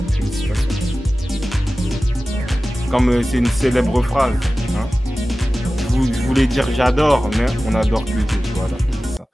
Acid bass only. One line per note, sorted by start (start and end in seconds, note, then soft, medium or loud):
0.08 0.19 G2 loud
0.22 0.28 G2 loud
0.33 0.47 F3 medium
0.46 0.55 F2 loud
0.57 0.64 C3 medium
0.70 0.79 G2 loud
0.81 0.92 G2 medium
1.05 1.10 G2 loud
1.19 1.28 F2 medium
1.30 1.37 G3 medium
1.54 1.64 G2 medium
1.67 1.70 G2 loud
1.78 1.89 G2 medium
1.91 1.97 A#2 medium
2.02 2.13 A#2 loud
2.15 2.21 A#2 loud
2.26 2.41 G#3 medium
2.39 2.48 G#2 loud
2.50 2.58 D#3 medium
2.63 2.73 A#2 loud
2.75 2.85 A#2 medium
2.99 3.03 A#2 loud
3.12 3.21 G#2 medium
3.23 3.30 G#3 medium
3.47 3.54 A#2 loud
3.60 3.73 A#2 loud
3.71 3.86 F3 loud
3.84 3.94 A#3 medium
3.95 4.06 A#2 loud
4.09 4.15 A#2 loud
4.20 4.34 G#3 medium
4.33 4.42 G#2 loud
4.44 4.51 D#3 medium
4.57 4.66 A#2 loud
4.68 4.79 A#2 medium
4.92 4.97 A#2 loud
5.06 5.15 G#2 medium
5.17 5.24 G#3 medium
5.41 5.48 A#2 loud
5.54 5.66 A#2 loud
5.65 5.80 F3 loud
5.78 5.87 A#3 medium
5.89 6.00 A#2 loud
6.02 6.08 A#2 loud
6.13 6.28 G#3 medium
6.27 6.36 G#2 loud
6.37 6.45 D#3 medium
6.51 6.60 A#2 loud
6.62 6.73 A#2 medium
6.86 6.90 A#2 loud
6.99 7.08 G#2 medium
7.10 7.17 G#3 medium
7.34 7.41 A#2 loud
7.47 7.60 A#2 loud
7.58 7.73 F3 loud
7.72 7.81 A#3 medium
7.83 7.93 A#2 loud
7.96 8.02 A#2 loud
8.07 8.21 G#3 medium
8.20 8.29 G#2 loud
8.31 8.38 D#3 medium
8.44 8.53 A#2 loud
8.55 8.66 A#2 medium
8.79 8.84 A#2 loud
8.93 9.02 G#2 medium
9.04 9.17 G#3 medium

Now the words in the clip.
Félicitations. Comme euh, c'est une célèbre phrase. Hein je, vou- je voulais dire j'adore, mais on adore que Dieu. Voilà, c'est ça.